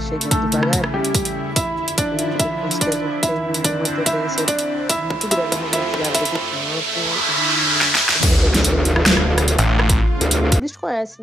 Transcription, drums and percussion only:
0.21 closed hi-hat
0.31 kick, closed hi-hat
0.52 closed hi-hat
0.63 cross-stick
0.73 kick, closed hi-hat
0.84 cross-stick
1.05 closed hi-hat
1.15 kick, closed hi-hat
1.25 closed hi-hat
1.56 kick, closed hi-hat
1.88 closed hi-hat
1.98 kick, closed hi-hat
2.19 closed hi-hat
2.40 kick, closed hi-hat
2.71 closed hi-hat
2.81 kick, closed hi-hat
2.92 closed hi-hat
3.23 kick, closed hi-hat
3.54 closed hi-hat
3.64 kick, closed hi-hat
3.85 closed hi-hat
4.06 kick, closed hi-hat
4.38 closed hi-hat
4.48 kick, closed hi-hat
4.59 closed hi-hat
4.89 kick, closed hi-hat
5.10 kick
5.21 closed hi-hat
5.31 kick, closed hi-hat
5.52 kick, closed hi-hat
5.73 kick, closed hi-hat
5.94 kick
6.05 closed hi-hat
6.15 kick, closed hi-hat
6.25 closed hi-hat
6.35 kick
7.81 snare
7.95 snare
8.09 snare
8.23 kick, closed hi-hat, crash
8.54 snare, closed hi-hat
8.64 closed hi-hat
8.85 closed hi-hat
8.96 cross-stick
9.06 snare, closed hi-hat
9.17 cross-stick
9.38 cross-stick, closed hi-hat
9.48 closed hi-hat
9.59 closed hi-hat
9.79 cross-stick
9.89 kick, closed hi-hat
10.21 closed hi-hat
10.31 closed hi-hat
10.52 kick, closed hi-hat

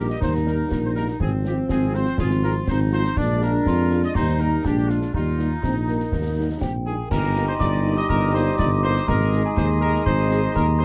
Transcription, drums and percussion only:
0.10 snare
0.22 concert bass drum, snare
0.35 snare
0.47 snare
0.71 concert bass drum, snare
0.96 snare
1.08 snare
1.20 concert bass drum
1.45 snare
1.69 concert bass drum, snare
1.94 snare
2.06 snare
2.18 concert bass drum, snare
2.31 snare
2.43 snare
2.68 concert bass drum, snare
2.92 snare
3.04 snare
3.17 concert bass drum, crash
3.42 snare
3.66 concert bass drum, snare
3.91 snare
4.03 snare
4.15 concert bass drum, snare
4.28 snare
4.40 snare
4.65 concert bass drum, snare
4.89 snare
5.01 snare
5.14 concert bass drum
5.39 snare
5.63 concert bass drum, snare
5.88 snare
6.00 snare
6.12 concert bass drum, snare
6.61 concert bass drum, snare
7.11 concert bass drum, snare, crash
7.23 snare
7.36 snare
7.60 concert bass drum, snare
7.97 snare
8.09 concert bass drum
8.34 snare
8.59 concert bass drum, snare
8.96 snare
9.08 concert bass drum, snare
9.21 snare
9.33 snare
9.57 concert bass drum, snare
9.94 snare
10.06 concert bass drum
10.31 snare
10.56 concert bass drum, snare

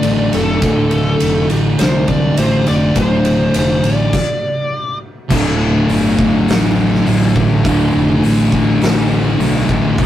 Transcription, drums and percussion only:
0.03 ride
0.33 snare, ride
0.62 kick, ride
0.91 ride
1.20 ride
1.50 ride
1.79 snare, ride
2.08 kick, ride
2.37 ride
2.66 snare, ride
2.96 kick, ride
3.25 ride
3.54 ride
3.84 ride
4.13 kick, crash
5.30 kick, crash
5.89 open hi-hat
6.19 kick
6.48 snare, open hi-hat
6.95 snare
7.06 open hi-hat
7.36 kick
7.65 kick, open hi-hat
8.23 open hi-hat
8.52 kick
8.81 snare, open hi-hat
9.40 open hi-hat
9.69 kick
9.98 kick, open hi-hat

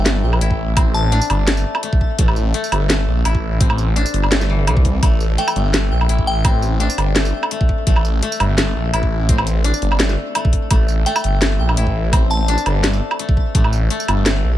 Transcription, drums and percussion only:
0.06 snare, closed hi-hat
0.33 low woodblock
0.41 closed hi-hat
0.51 kick
0.77 kick, closed hi-hat, low woodblock
0.94 tambourine
1.12 closed hi-hat
1.22 tambourine
1.30 closed hi-hat, low woodblock
1.48 snare, closed hi-hat
1.57 tambourine
1.75 low woodblock
1.83 closed hi-hat
1.93 kick
2.01 kick
2.19 kick, closed hi-hat
2.28 low woodblock
2.36 tambourine
2.54 closed hi-hat
2.64 tambourine
2.72 closed hi-hat, low woodblock
2.90 snare, closed hi-hat
3.25 closed hi-hat, low woodblock
3.35 kick
3.61 kick, closed hi-hat
3.70 low woodblock
3.78 tambourine
3.96 closed hi-hat
4.06 tambourine
4.14 closed hi-hat
4.23 low woodblock
4.32 snare, closed hi-hat
4.41 snare, tambourine
4.67 closed hi-hat, low woodblock
4.77 kick
4.85 kick, closed hi-hat
5.03 kick, closed hi-hat, low woodblock
5.20 tambourine
5.38 closed hi-hat
5.48 tambourine, low woodblock
5.56 closed hi-hat
5.74 snare, closed hi-hat
6.01 low woodblock
6.09 closed hi-hat
6.19 kick
6.45 kick, closed hi-hat, low woodblock
6.62 tambourine
6.80 closed hi-hat
6.90 tambourine
6.98 closed hi-hat, low woodblock
7.16 snare, closed hi-hat
7.25 tambourine
7.43 low woodblock
7.51 closed hi-hat
7.61 kick
7.69 kick
7.87 kick, closed hi-hat
7.96 low woodblock
8.05 tambourine
8.23 closed hi-hat
8.32 tambourine
8.40 closed hi-hat, low woodblock
8.58 snare, closed hi-hat
8.94 closed hi-hat, low woodblock
9.03 kick
9.29 kick, closed hi-hat
9.38 low woodblock
9.47 closed hi-hat, tambourine
9.64 closed hi-hat
9.74 tambourine
9.82 closed hi-hat
9.92 low woodblock
10.00 snare, closed hi-hat
10.09 snare, tambourine
10.35 closed hi-hat, low woodblock
10.45 kick
10.53 kick, closed hi-hat
10.71 kick, closed hi-hat, low woodblock
10.88 tambourine
11.06 closed hi-hat
11.16 tambourine, low woodblock
11.24 closed hi-hat
11.42 snare, closed hi-hat
11.69 low woodblock
11.77 closed hi-hat
11.87 kick
12.13 kick, closed hi-hat, low woodblock
12.30 tambourine
12.48 closed hi-hat
12.58 tambourine
12.66 closed hi-hat, low woodblock
12.84 snare, closed hi-hat
12.93 tambourine
13.11 low woodblock
13.19 closed hi-hat
13.29 kick
13.37 kick
13.55 kick, closed hi-hat
13.64 low woodblock
13.73 tambourine
13.90 closed hi-hat
14.00 tambourine
14.08 closed hi-hat, low woodblock
14.26 snare, closed hi-hat

